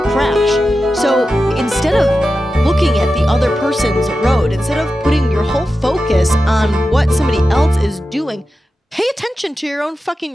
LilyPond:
<<
  \new Staff \with { instrumentName = "Cavaquinho" } { \time 4/4 \key d \major \tempo 4 = 96 <e' gis' b' e''>8 <e' gis' b' e''>16 <e' gis' b' e''>16 r16 <gis' b' e''>16 <e' gis' b' e''>16 <gis' b' e''>16 <g' a' cis'' g''>8 <g' a' cis'' g''>16 <g' a' cis'' g''>16 r16 <a' cis'' g''>16 <g' a' cis'' g''>16 <a' cis'' g''>16 | <fis' a' d''>8 <fis' a' cis'' d''>16 <fis' a' cis'' d''>16 r16 <a' cis'' d''>16 <fis' a' cis'' d''>16 <a' cis'' d''>16 <fis' a' d''>8 <fis' a' cis'' d''>16 <fis' a' cis'' d''>16 r16 <a' cis'' d''>16 <fis' a' cis'' d''>16 <a' cis'' d''>16 | \key d \minor <f' a' c'' d''>8 <f' a' c'' d''>16 <f' a' c'' d''>16 r16 <a' c'' d''>16 <f' a' c'' d''>8 <f' a' c'' d''>16 <a' c'' d''>16 <f' a' c'' d''>16 <f' a' c'' d''>16 r16 <a' c'' d''>16 <f' a' c'' d''>16 <a' c'' d''>16 | <f' a' c'' d''>8 r2. r8 | }
  \new Staff \with { instrumentName = "Alto saxophone" } { \time 4/4 \key d \major gis'8 gis'4 fis'8 \tuplet 3/2 { g'8 a'8 b'8 } cis''8 d''8~ | d''2. r4 | \key d \minor r1 | r1 | }
  \new Staff \with { instrumentName = "Nylon-string guitar" } { \time 4/4 \key d \major << { <gis b e'>8 r16 <gis b e'>8. <gis b e'>16 r16 <g cis' e'>16 <g cis' e'>8. <g cis' e'>16 <g cis' e'>8. | <fis' a'>8. <fis' a'>8. <cis' fis' a'>8 <cis' fis' a'>16 <fis' a'>8. <cis' fis' a'>4 | \key d \minor <c' f' a'>16 r16 <c' f' a'>8 r16 <c' f' a'>8 <c' f' a'>16 <c' f' a'>16 r16 <c' f' a'>8. <c' f' a'>8 <c' f' a'>16~ | <c' f' a'>8 r2. r8 | } \\ { gis,4 gis,4 a,4 e4 | d4 a,4 d4 a,4 | d4 a,4 d4 a,4 | <d c' f' a'>8 r2. r8 | } >> }
  \new Staff \with { instrumentName = "Fingered electric bass" } { \clef bass \time 4/4 \key d \major gis,,16 gis,,8. gis,,8 r8 a,,8 r16 a,,16 a,,4 | d,16 d,8. d,8 r8 a,,8 r16 d,16 a,,4 | \key d \minor d,8. a,,16 a,,8. d,16 d,4 d,8. d,16 | d,8 r2. r8 | }
>>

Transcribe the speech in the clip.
crash. So instead of looking at the other person's road, instead of putting your whole focus on what somebody else is doing, pay attention to your own fucking